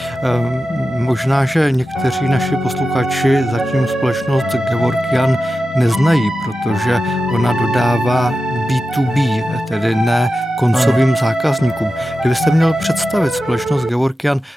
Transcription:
Already playing: E2 B2 C#4 E4 E5
0.28 E3
0.69 G3
1.87 G5
1.95 F#2 F#5
2.38 C#3
2.77 C#4 F#5
3.57 A3 C#5
4.37 G2 E5
4.77 E3
5.15 B3
5.85 C#6
5.92 G3 B5
6.51 G5
6.69 F#2 A5
7.06 C#3
7.28 B5
7.46 C#4 A5
8.09 F#5
8.27 A3 A5
8.89 F#5
9.06 A2 A5
9.46 E3
9.71 E5
9.88 E4 G5
10.31 F#5
10.73 C#4 C#5 E5
10.97 E5
11.58 E2 E5
11.99 B2
12.20 G5
12.39 E3 F#5
12.55 F#5
12.60 E5
12.79 G3
13.20 B4
13.40 A4

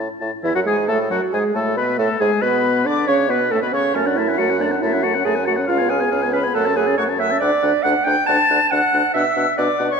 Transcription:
0.21 A2 E4 A5
0.43 E2 E3 E4 E5
0.55 F#2 F#3 F#4 F#5
0.66 G#2 G#3 G#4 G#5
0.87 A2 A3 A4 A5
1.10 F#2 F#3 F#4 F#5
1.32 G#2 G#3 G#4 G#5
1.54 A2 A3 A4 A5
1.77 B2 B3 B4 B5
1.98 A2 A3 A4 A5
2.20 G#2 G#3 G#4 G#5
2.42 B2 B3 B4 B5
2.85 D3 D4 D5 D6
3.07 C#3 C#4 C#5 C#6
3.29 B2 B3 B4 B5
3.51 A2 A3 A4 A5
3.62 B2 B3 B4 B5
3.73 C#3 C#4 C#5 C#6
3.94 F#2 A3 C#4 C#5 A5
4.06 C#4 D4 D5 F#5
4.16 A3 E4 E5 A5
4.29 C#4 F#5
4.38 F#2 A3 F#4 F#5 A5
4.50 C#4 F#5
4.59 A3 D4 D5 A5
4.72 C#4 F#5
4.81 F#2 A3 E4 E5 A5
4.93 C#4 F#5
5.02 A3 F#4 F#5 A5
5.15 C#4 F#5
5.25 F#2 A3 G#4 G#5 A5
5.36 C#4 F#5
5.46 A3 F#4 F#5 A5
5.56 C#4 F#5
5.67 C#2 C#4 F4 F5
5.78 B3 G#5
5.89 C#4 G#4 F5 G#5
6.00 B3 G#5
6.11 C#2 C#4 F5
6.22 B3 G#5
6.33 C#4 B4 F5 B5
6.44 B3 G#5
6.54 F#2 A3 A4 F#5 A5
6.66 C#4 A5
6.76 A3 G#4 F#5 G#5
6.87 C#4 A5
6.97 F#2 A3 C#5 F#5 C#6
7.09 C#4 A5
7.19 A3 E5 F#5 E6
7.31 C#4 A5
7.40 D2 D4 D5 F#5 D6
7.62 D2 D4 F#5
7.83 D2 D4 F#5 F#6
8.04 D2 D4 F#5 G5 G6
8.26 D2 D4 F#5 A5 A6
8.50 D2 D4 F#5
8.70 D2 D4 F#5 F#6
8.93 D2 D4 F#5
9.14 B2 D4 E5 F#5 E6
9.36 B2 D4 F#5
9.57 B2 D4 D5 F#5 D6
9.79 B2 D4 F#5
9.90 C#5 C#6

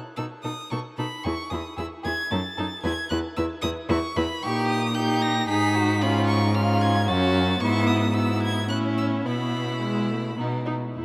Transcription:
0.16 B2 D#4 A4 E6
0.43 B2 D#4 A4 D#6
0.71 B2 D#4 A4 C#6
0.97 B2 D#4 A4 B5
1.24 E2 E4 G#4 C#6
1.50 E2 E4 G#4 D#6
1.77 E2 E4 G#4 E6
2.04 E2 E4 G#4 G#6
2.31 F#2 D#4 A4 A6
2.57 F#2 D#4 A4
2.83 E2 E4 B4 G#6
3.10 E2 E4 B4 F#6
3.37 E2 E4 B4 E6
3.62 E2 E4 B4 D#6
3.89 E2 E4 B4 C#6
4.16 E2 E4 B4 B5
4.42 A#2 D#4 G4 C#6
4.67 D#6
4.95 D#4 G4 G6
5.22 A#6
5.48 G#2 D#4 G#4 B6
5.76 F#4
6.02 C#4 F4 B5
6.27 C#6
6.55 C#4 F4 F6
6.82 G#6
7.07 F#2 C#4 F#4 A6
7.60 G#2 B3 E4 C#6
7.87 D#6
8.14 B3 E4 E6
8.42 G#6
8.69 A2 C#4 E4 F#6
8.98 E6
9.25 B2 B3 E4 B5
9.82 G#3
10.11 A3
10.37 B2 B3 D#4
10.66 D#4
10.94 E2 E4

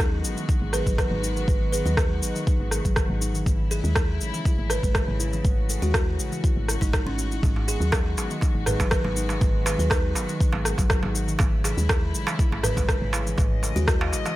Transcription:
Already playing: D#2 D#3 G#3 B3 F#4
0.24 G#1, cabasa
0.37 D#3, cabasa
0.48 D#4, kick, cabasa
0.62 G#1 G#3
0.73 G#4 B4, cross-stick, cabasa
0.86 G#1 F#3, kick, cabasa
0.98 B4, kick, cross-stick, cabasa
1.11 G#1
1.23 D#4, cabasa
1.36 D#3, cabasa
1.48 G#1 G#3, kick, cabasa
1.73 G#4 B4, cabasa
1.85 D#2 F#3 B4, cabasa
1.97 D#4, kick, cross-stick, cabasa
2.22 G#1, cabasa
2.35 D#3, cabasa
2.47 D#4, kick, cabasa
2.60 G#1 G#3
2.71 G#4, cross-stick, cabasa
2.85 G#1 F#3, kick, cabasa
2.96 kick, cross-stick, cabasa
3.09 G#1
3.21 D#4, cabasa
3.34 D#3, cabasa
3.46 G#1 C#3 A3 E4, kick, cabasa
3.71 G#4 A4, cabasa
3.84 D#2 G#3, cabasa
3.95 E4, kick, cross-stick, cabasa
4.20 G#1, cabasa
4.34 E3, cabasa
4.45 E4, kick, cabasa
4.58 G#1 A3
4.70 A4 B4, cross-stick, cabasa
4.83 G#1 G#3, kick, cabasa
4.95 kick, cross-stick, cabasa
5.08 G#1
5.20 E4, cabasa
5.33 E3, cabasa
5.44 G#1 A3 F#4, kick, cabasa
5.69 A4, cabasa
5.82 D#2 G#3 F#4, cabasa
5.94 E4, kick, cross-stick, cabasa
6.19 G#1, cabasa
6.32 E3, cabasa
6.44 E4, kick, cabasa
6.56 G#1 A3
6.68 E4, cross-stick, cabasa
6.81 G#1 G#3 D#4, kick, cabasa
6.93 D#4, kick, cross-stick, cabasa
7.06 G#1 C#4
7.18 A3, cabasa
7.31 E4, cabasa
7.43 G#1 D#3 G#3 B3, kick, darbuka dum, cabasa
7.56 darbuka tek
7.68 G#4, cabasa
7.80 D#2 F#3, cabasa
7.92 D#4, kick, cross-stick, darbuka tek, cabasa
8.16 G#1, darbuka tek, cabasa
8.30 D#3, cabasa
8.41 D#4, kick, darbuka tek, cabasa
8.55 G#1 G#3
8.66 G#4 B4, cross-stick, darbuka dum, cabasa
8.80 G#1 F#3, kick, darbuka tek, cabasa
8.91 B4, kick, cross-stick, cabasa
9.04 G#1, darbuka tek
9.16 D#4, cabasa
9.29 D#3, darbuka tek, cabasa
9.41 G#1 G#3, kick, darbuka dum, cabasa
9.66 G#4 B4, darbuka tek, cabasa
9.79 D#2 F#3 B4, cabasa
9.90 D#4, kick, cross-stick, darbuka tek, cabasa
10.15 G#1, darbuka ka, darbuka tek, cabasa
10.29 D#3, cabasa
10.40 D#4, kick, cabasa
10.53 G#1 G#3, darbuka tek
10.65 G#4, cross-stick, cabasa
10.78 G#1 F#3, kick, darbuka tek, cabasa
10.90 kick, cross-stick, cabasa
11.03 G#1, darbuka tek
11.15 D#4, cabasa
11.28 D#3, cabasa
11.39 G#1 C#3 A3 E4, kick, darbuka tek, darbuka dum, cabasa
11.64 G#4 A4, darbuka tek, cabasa
11.77 D#2 G#3, cabasa
11.89 E4, kick, cross-stick, darbuka tek, cabasa
12.14 G#1, cabasa
12.27 E3, darbuka tek, cabasa
12.39 E4, kick, cabasa
12.52 G#1 A3, darbuka tek
12.63 A4 B4, cross-stick, darbuka dum, cabasa
12.76 G#1 G#3, kick, darbuka tek, cabasa
12.89 kick, cross-stick, cabasa
13.02 G#1
13.13 E4, darbuka tek, cabasa
13.27 E3, cabasa
13.37 G#1 A3 D#5, kick, darbuka tek, darbuka dum, cabasa
13.63 A4, darbuka tek, cabasa
13.76 D#2 G#3 F#4, cabasa
13.87 E4, kick, cross-stick, cabasa
14.01 darbuka tek
14.12 G#1, darbuka ka, cabasa
14.25 E3, darbuka tek, cabasa

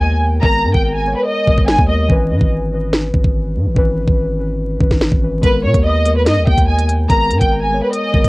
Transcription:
Already playing: D#2 G#3 B3 A#4
0.01 G#5
0.41 G#1 G#3 B3 A#4 A#5, kick
0.64 G#2
0.74 G#1 G5, kick
0.95 G#5
1.04 G#3 B3 C#5
1.16 B4
1.26 D#5
1.45 G#1 G#3 B3 A#4, kick
1.58 kick
1.68 G#5, snare
1.78 D#2, kick
1.87 G#3 B3 A#4 D#5
2.08 G#1 E3 C#4 B4, kick
2.31 G#2
2.39 G#1 E3 C#4 B4, kick
2.70 E3 C#4 B4
2.93 snare
3.14 G#1, kick
3.24 kick
3.56 G#2
3.66 G#1
3.75 G#1 E3 C#4 B4, kick
4.08 G#1, kick
4.37 E3 C#4 B4
4.79 G#1 E3 C#4 B4, kick
4.91 kick, snare
5.01 snare
5.12 G#1, kick
5.20 E3 C#4 B4
5.41 G#1 G#3 B3 A#4 B4, kick, closed hi-hat
5.64 B2 C#5
5.72 D#2 G#3 B3 A#4, kick, closed hi-hat
5.85 D#5
6.04 G#3 B3 A#4, closed hi-hat
6.16 B4
6.26 G#2 D#5, snare, closed hi-hat
6.37 D#2
6.47 D#2 G5, kick
6.58 kick, closed hi-hat
6.68 G#5
6.79 closed hi-hat
6.89 closed hi-hat
7.08 G#1 G#3 B3 A#4 A#5, kick, closed hi-hat
7.31 G#2, closed hi-hat
7.41 G#1 G5, kick, closed hi-hat
7.62 G#5
7.70 G#3 B3 C#5
7.83 B4
7.93 D#5, closed hi-hat
8.12 G#1 G#3 B3 A#4, kick
8.24 kick, closed hi-hat

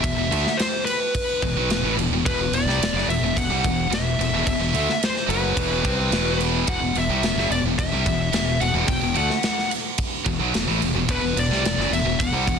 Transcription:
0.00 E1 E5, kick, ride
0.04 E2 B2
0.17 E1 E2 B2
0.31 D2 D3 A3, ride
0.47 snare
0.57 C5, snare, ride
0.85 B4, ride
1.15 kick, ride
1.42 E1 E2 B2, kick, ride
1.56 B1 B2 F#3
1.70 E1 E2 B2, snare, ride
1.83 A1 A2 E3
1.97 E1 E2 B2, ride
2.10 E1 E2 B2
2.26 E1 E2 B2 B4, kick, ride
2.38 E1 E2 B2
2.51 E1 E2 B2 D5, ride
2.65 C2 C3 G3
2.69 snare
2.79 E1 E2 B2, ride
2.83 snare
2.93 F#1 F#2 C#3
2.98 snare
3.07 E1 E2 B2 E5, ride
3.22 E1 E2 B2
3.36 E1 E2 B2 F#5, kick, ride
3.49 C2 C3 G3
3.64 E1 E2 B2, kick, ride
3.90 E1 E2 B2 E5, snare, ride
4.19 E1 E2 B2, ride
4.33 E1 E2 B2
4.47 E1 E2 B2 E5, kick, ride
4.59 E1 E2 B2
4.73 D2 D3 A3, ride
4.89 snare
5.03 C5, snare, ride
5.16 snare
5.27 F#1 F#2 C#3 F#3 B4, ride
5.55 E1 E2 B2 E3, kick, ride
5.84 C2 C3 G3 C4, kick, ride
6.09 E1 E2 B2 E3, snare, ride
6.41 ride
6.66 E1 E2 B2 F#5, kick, ride
6.80 E1 E2 B2
6.95 E1 E2 B2 E5, ride
7.09 C2 C3 G3
7.23 E1 E2 B2, snare, ride
7.36 F#1 F#2 C#3, snare
7.50 E1 E2 B2 D5, ride
7.64 E1 E2 B2
7.78 E1 E2 B2 E5, kick, ride
7.92 C2 C3 G3
8.05 E1 E2 B2, kick, ride
8.33 E1 E2 B2, snare, ride
8.60 E1 E2 B2 F#5, ride
8.74 E1 E2 B2
8.86 E1 E2 B2 G5, kick, ride
9.01 E1 E2 B2
9.14 D2 D3 A3 F#5, ride
9.30 snare
9.43 snare, ride
9.59 snare
9.71 ride
9.98 kick, ride
10.25 E1 E2 B2, kick, ride
10.39 B1 B2 F#3
10.54 E1 E2 B2, snare, ride
10.68 A1 A2 E3
10.81 E1 E2 B2, ride
10.95 E1 E2 B2
11.08 E1 E2 B2 B4, kick, ride
11.22 E1 E2 B2
11.36 E1 E2 B2 D5, ride
11.49 C2 C3 G3, snare
11.64 E1 E2 B2, snare, ride
11.77 F#1 F#2 C#3, snare
11.90 E1 E2 B2 E5, ride
12.05 E1 E2 B2
12.19 E1 E2 B2 F#5, kick, ride
12.33 C2 C3 G3
12.46 E1 E2 B2, kick, ride

